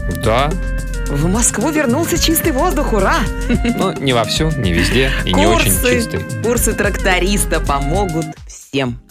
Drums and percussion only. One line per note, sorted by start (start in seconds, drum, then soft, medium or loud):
0.11 closed hi-hat soft
0.11 muted conga medium
0.11 shaker soft
0.23 kick loud
0.23 high conga medium
0.23 low conga medium
0.23 shaker medium
0.39 closed hi-hat soft
0.39 shaker soft
0.51 cross-stick medium
0.51 closed hi-hat medium
0.51 shaker soft
0.67 shaker soft
0.78 muted conga medium
0.78 high conga medium
0.78 low conga medium
0.78 shaker medium
0.94 closed hi-hat soft
0.94 shaker soft
1.06 closed hi-hat medium
1.06 shaker soft
1.21 closed hi-hat soft
1.21 mid tom medium
1.21 muted conga soft
1.21 shaker soft
1.33 kick loud
1.33 shaker medium
1.49 closed hi-hat soft
1.49 shaker soft
1.61 closed hi-hat medium
1.61 high conga medium
1.61 shaker soft
1.76 cross-stick medium
1.76 shaker soft
1.88 mid tom medium
1.88 high conga medium
1.88 shaker medium
2.03 closed hi-hat soft
2.03 shaker soft
2.16 kick loud
2.16 closed hi-hat medium
2.16 mid tom medium
2.16 shaker soft
2.30 closed hi-hat soft
2.30 muted conga medium
2.30 low conga medium
2.30 shaker soft
2.43 kick loud
2.43 high conga medium
2.43 low conga medium
2.43 shaker medium
2.58 closed hi-hat soft
2.58 shaker soft
2.71 cross-stick medium
2.71 closed hi-hat medium
2.71 shaker soft
2.87 shaker soft
2.98 muted conga medium
2.98 high conga medium
2.98 low conga medium
2.98 shaker medium
3.14 closed hi-hat soft
3.14 shaker soft
3.26 kick medium
3.26 closed hi-hat medium
3.26 shaker soft
3.41 closed hi-hat soft
3.41 shaker soft
3.53 kick loud
3.53 mid tom medium
3.53 muted conga soft
3.53 high conga medium
3.53 shaker medium
3.69 closed hi-hat soft
3.69 shaker soft
3.81 closed hi-hat medium
3.81 shaker soft
3.96 cross-stick medium
3.96 closed hi-hat soft
3.96 high conga medium
3.96 shaker soft
4.09 muted conga medium
4.09 shaker medium
4.24 closed hi-hat soft
4.24 shaker soft
4.36 kick loud
4.36 closed hi-hat medium
4.36 shaker soft
4.50 closed hi-hat soft
4.50 muted conga medium
4.50 shaker soft
4.63 kick loud
4.63 high conga medium
4.63 low conga medium
4.63 shaker medium
4.79 closed hi-hat soft
4.79 shaker soft
4.92 cross-stick medium
4.92 closed hi-hat medium
4.92 shaker soft
5.07 shaker soft
5.19 muted conga medium
5.19 high conga medium
5.19 low conga medium
5.19 shaker medium
5.34 closed hi-hat soft
5.34 shaker soft
5.47 closed hi-hat medium
5.47 shaker soft
5.61 closed hi-hat soft
5.61 mid tom medium
5.61 muted conga medium
5.61 shaker soft
5.74 kick loud
5.74 shaker medium
5.89 closed hi-hat soft
5.89 shaker soft
6.01 closed hi-hat medium
6.01 high conga medium
6.01 shaker soft
6.16 cross-stick medium
6.16 shaker soft
6.29 mid tom medium
6.29 high conga medium
6.29 shaker medium
6.44 closed hi-hat soft
6.44 shaker soft
6.56 kick loud
6.56 closed hi-hat medium
6.56 mid tom medium
6.56 shaker soft
6.71 closed hi-hat soft
6.71 muted conga medium
6.71 low conga medium
6.71 shaker soft
6.84 kick loud
6.84 high conga medium
6.84 low conga medium
6.84 shaker medium
6.99 closed hi-hat soft
6.99 shaker soft
7.12 cross-stick medium
7.12 closed hi-hat medium
7.12 shaker soft
7.27 closed hi-hat soft
7.27 shaker soft
7.38 muted conga medium
7.38 high conga medium
7.38 low conga medium
7.38 shaker medium
7.54 closed hi-hat soft
7.54 shaker soft
7.66 kick medium
7.66 closed hi-hat medium
7.66 shaker soft
7.82 closed hi-hat soft
7.82 shaker soft
7.94 kick loud
7.94 mid tom medium
7.94 muted conga soft
7.94 high conga medium
7.94 shaker medium
8.09 closed hi-hat soft
8.09 shaker soft
8.22 closed hi-hat medium
8.22 shaker soft